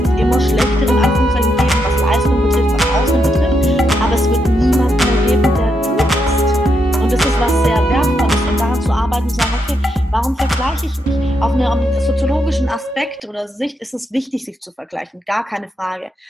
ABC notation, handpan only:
X:1
M:4/4
L:1/16
Q:"Swing 16ths" 1/4=109
K:C#m
V:1 name="Handpan"
z2 C2 G,2 G c z4 z G G2 | C z3 B2 E E F C B, E G,4 | z2 C2 G,2 G c z4 z G G2 | C z3 B2 E E F C B, E G,4 |
z16 | C2 z12 z2 |]